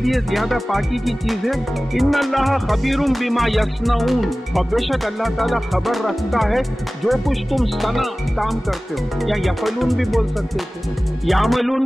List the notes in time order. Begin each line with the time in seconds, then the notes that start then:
Already playing: E1 F#4 F#5
0.05 shaker
0.13 E1, kick, closed hi-hat, shaker
0.28 D#4 F#4 G#4 A#4, closed hi-hat, shaker
0.37 clap, closed hi-hat, shaker
0.51 D#4 F#4 G#4 A#4, cross-stick
0.60 closed hi-hat, shaker
0.74 F#1, closed hi-hat, claves, shaker
0.83 kick, closed hi-hat, claves, shaker
0.98 shaker
1.06 closed hi-hat, shaker
1.21 F#1, kick, closed hi-hat, shaker
1.30 clap, shaker
1.44 shaker
1.53 F#1 B4, closed hi-hat, shaker
1.67 F#1 E4 F#4 G#4 A#4, cross-stick, closed hi-hat, shaker
1.76 C#5, closed hi-hat, shaker
1.91 claves, shaker
2.00 F#2 E4 F#4 G#4 A#4, kick, closed hi-hat, shaker
2.14 E4 F#4 G#4 A#4, cross-stick, clap, closed hi-hat, shaker
2.23 clap, closed hi-hat, shaker
2.37 F#1 F#5, shaker
2.46 F#2, closed hi-hat, shaker
2.60 F#1, closed hi-hat, shaker
2.69 G#1 F#4 A#4 F#5, kick, closed hi-hat, crash, shaker
2.84 shaker
2.93 closed hi-hat, shaker
3.07 G#1, closed hi-hat, shaker
3.16 clap, shaker
3.30 shaker
3.39 G#1, closed hi-hat, shaker
3.53 G#1, kick, cross-stick, closed hi-hat, shaker
3.62 closed hi-hat, shaker
3.77 shaker
3.86 G#1, kick, closed hi-hat, shaker
4.00 B3 F#4 G#4 A#4, closed hi-hat, shaker
4.09 clap, closed hi-hat, shaker
4.23 B3 F#4 G#4 A4 A#4, cross-stick
4.32 closed hi-hat, shaker
4.46 A1, closed hi-hat, claves, shaker
4.55 kick, closed hi-hat, claves, shaker
4.70 shaker
4.79 closed hi-hat, shaker
4.93 A1, kick, closed hi-hat, shaker
5.02 clap, shaker
5.16 shaker
5.25 A1 A4, closed hi-hat, shaker
5.39 A1 C#4 F#4 A4 B4, cross-stick, closed hi-hat, shaker
5.48 G#4, closed hi-hat, shaker
5.63 claves, shaker
5.72 A2, kick, closed hi-hat, shaker
5.86 C#4 F#4 A4 E5, cross-stick, clap, closed hi-hat, shaker
5.95 clap, closed hi-hat, shaker
6.09 E4
6.18 C#2, closed hi-hat, shaker
6.32 closed hi-hat, shaker
6.41 E1 B4, kick, closed hi-hat, shaker
6.56 shaker
6.65 closed hi-hat, shaker
6.79 E1, closed hi-hat, shaker
6.88 clap, shaker
7.02 shaker
7.11 E1, closed hi-hat, shaker
7.25 E1, kick, cross-stick, closed hi-hat, shaker
7.34 closed hi-hat, shaker
7.49 shaker
7.58 E1, kick, closed hi-hat, shaker
7.72 D#4 F#4 G#4 A#4, closed hi-hat, shaker
7.81 clap, closed hi-hat, shaker
7.95 D#4 F#4 G#4 A#4, cross-stick
8.04 closed hi-hat, shaker
8.18 F#1, closed hi-hat, claves, shaker
8.27 kick, closed hi-hat, claves, shaker
8.42 shaker
8.51 closed hi-hat, shaker
8.65 F#1, kick, closed hi-hat, shaker
8.74 clap, shaker
8.88 shaker
8.97 F#1 B4, closed hi-hat, shaker
9.11 F#1 E4 F#4 G#4 A#4, cross-stick, closed hi-hat, shaker
9.21 A#4, closed hi-hat, shaker
9.35 claves, shaker
9.44 F#2 E4 F#4 G#4 A#4, kick, closed hi-hat, claves, shaker
9.58 E4 F#4 G#4 A#4, cross-stick, clap, closed hi-hat, shaker
9.67 clap, closed hi-hat, shaker
9.81 F#1 E4, shaker
9.90 F#2, closed hi-hat, shaker
10.04 F#1, closed hi-hat, shaker
10.13 G#1 F#4 A#4 G#5, kick, closed hi-hat, shaker
10.28 shaker
10.37 closed hi-hat, shaker
10.51 G#1, closed hi-hat, shaker
10.60 clap, shaker
10.74 shaker
10.83 G#1, closed hi-hat, shaker
10.97 G#1, kick, cross-stick, closed hi-hat, shaker
11.07 closed hi-hat, shaker
11.21 shaker
11.30 G#1, kick, closed hi-hat, shaker
11.44 B3 F#4 G#4 A#4, closed hi-hat, shaker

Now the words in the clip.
لیے زیادہ پاکی کی چیز ہے۔ ان اللہ خبیر بما یسنعون اور بے شک اللہ تعالیٰ خبر رکھتا ہے جو کچھ تم سنا کام کرتے ہو، یا یفلون بھی بول سکتے تھے یاملون